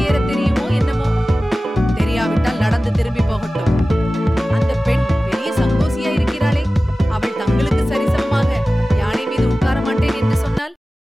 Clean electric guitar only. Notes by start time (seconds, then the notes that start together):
0.09 A3 D4 F#4 B4
0.22 muted clean electric guitar stroke
0.33 A3 D4 F#4 B4
0.46 A3 D4 F#4 B4
0.69 A3 D4 F#4 B4
0.81 A3 D4 F#4 B4
0.93 muted clean electric guitar stroke
1.17 muted clean electric guitar stroke
1.28 A3 D4 F#4 B4
1.41 muted clean electric guitar stroke
1.64 A3 D4 F#4 B4
1.76 muted clean electric guitar stroke
1.88 muted clean electric guitar stroke
1.99 G#3 D4 E4 B4
2.12 muted clean electric guitar stroke
2.23 G#3 D4 E4 B4
2.36 G#3 D4 E4 B4
2.47 muted clean electric guitar stroke
2.60 G#3 D4 E4 B4
2.71 G#3 D4 E4 B4
2.83 muted clean electric guitar stroke
3.07 muted clean electric guitar stroke
3.18 G#3 D4 E4 B4
3.31 muted clean electric guitar stroke
3.42 muted clean electric guitar stroke
3.55 G#3 D4 E4 B4
3.66 G#3 D4 E4 B4
3.79 muted clean electric guitar stroke
3.90 A3 C#4 E4 A4
4.03 muted clean electric guitar stroke
4.14 A3 C#4 E4 A4
4.27 A3 C#4 E4 A4
4.50 A3 C#4 E4 A4
4.61 A3 C#4 E4 A4
4.74 muted clean electric guitar stroke
4.98 muted clean electric guitar stroke
5.09 A3 C#4 E4 A4
5.22 muted clean electric guitar stroke
5.33 muted clean electric guitar stroke
5.46 A3 C#4 E4 A4
5.57 muted clean electric guitar stroke
5.69 muted clean electric guitar stroke
5.81 G3 C4 E4 B4
5.93 muted clean electric guitar stroke
6.04 G3 C4 E4 B4
6.17 G3 C4 E4 B4
6.28 muted clean electric guitar stroke
6.41 G3 C4 E4 B4
6.52 G3 C4 E4 B4
6.65 muted clean electric guitar stroke
6.88 muted clean electric guitar stroke
6.99 G3 C4 E4 B4
7.12 muted clean electric guitar stroke
7.23 muted clean electric guitar stroke
7.36 G3 C4 E4 B4
7.47 G3 C4 E4 B4
7.60 muted clean electric guitar stroke
7.71 A3 D4 F#4 B4
7.84 muted clean electric guitar stroke
7.95 A3 D4 F#4 B4
8.07 A3 D4 F#4 B4
8.19 muted clean electric guitar stroke
8.31 A3 D4 F#4 B4
8.42 A3 D4 F#4 B4
8.55 muted clean electric guitar stroke
8.79 muted clean electric guitar stroke
8.90 A3 D4 F#4 B4
9.03 muted clean electric guitar stroke
9.14 muted clean electric guitar stroke
9.26 A3 D4 F#4 B4
9.38 muted clean electric guitar stroke
9.50 muted clean electric guitar stroke
9.61 A3 C#4 E4 B4
9.74 muted clean electric guitar stroke
9.85 A3 C#4 E4 B4
9.98 A3 C#4 E4 B4
10.22 A3 C#4 E4 B4
10.33 A3 C#4 E4 B4
10.46 muted clean electric guitar stroke